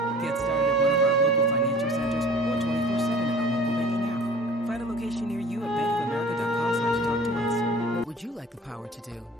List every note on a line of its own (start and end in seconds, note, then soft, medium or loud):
0.00 0.36 A#2 medium
0.00 0.11 A#4 medium
0.10 1.77 C#5 loud
0.37 6.04 A#2 medium
1.75 4.64 D#5 medium
5.64 6.08 G#4 medium
6.04 8.04 A#2 medium
6.12 7.31 A#4 medium
7.37 7.77 G#4 medium
7.80 8.04 F4 medium